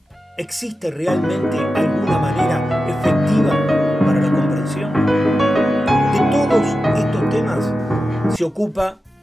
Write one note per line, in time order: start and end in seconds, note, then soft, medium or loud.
1.08 1.41 G#1 soft
1.08 1.41 G#2 soft
1.24 1.58 B4 medium
1.43 1.73 G#3 soft
1.43 1.73 B3 soft
1.43 1.73 D#4 soft
1.58 1.75 C#5 medium
1.75 2.06 G#3 soft
1.75 2.06 B3 soft
1.75 2.06 D#4 soft
1.75 2.08 D#5 medium
2.07 2.39 D#1 soft
2.07 2.39 D#2 soft
2.07 2.39 G#5 medium
2.39 3.01 B3 soft
2.39 3.01 D#4 soft
2.39 2.72 F#5 medium
2.71 3.04 E5 medium
3.04 3.35 G1 soft
3.04 3.36 G2 medium
3.04 3.52 D#5 medium
3.37 3.66 A#3 soft
3.37 3.66 C#4 soft
3.37 3.67 D#4 soft
3.51 3.69 C#5 medium
3.69 3.98 A#3 soft
3.69 3.99 C#4 soft
3.69 3.99 D#4 soft
3.69 4.95 D#5 medium
4.01 4.31 G1 medium
4.01 4.31 G2 medium
4.32 4.91 C#4 soft
4.32 4.91 D#4 soft
4.95 5.24 G#1 medium
4.95 5.24 G#2 medium
5.07 5.40 B4 medium
5.25 5.54 G#3 soft
5.25 5.54 B3 soft
5.25 5.54 D#4 soft
5.39 5.56 C#5 medium
5.55 5.85 G#3 soft
5.55 5.85 B3 soft
5.55 5.85 D#4 soft
5.55 5.88 D#5 medium
5.87 6.19 C#1 medium
5.87 6.19 C#2 medium
5.87 6.19 G#5 loud
6.18 6.49 G#3 soft
6.18 6.49 C#4 soft
6.18 6.50 E4 soft
6.18 6.51 F#5 medium
6.50 6.82 G#3 soft
6.50 6.82 C#4 soft
6.50 6.83 E4 soft
6.50 6.85 E5 medium
6.84 7.18 D#1 soft
6.84 7.19 D#2 soft
6.84 8.36 D#5 medium
7.21 7.52 G#3 soft
7.21 7.52 B3 soft
7.21 7.53 D#4 soft
7.56 7.87 G#3 soft
7.56 7.87 B3 soft
7.56 7.87 D#4 soft
7.90 8.23 D#1 soft
7.90 8.23 D#2 soft
8.24 8.36 G3 soft
8.24 8.36 A#3 soft
8.24 8.36 D#4 soft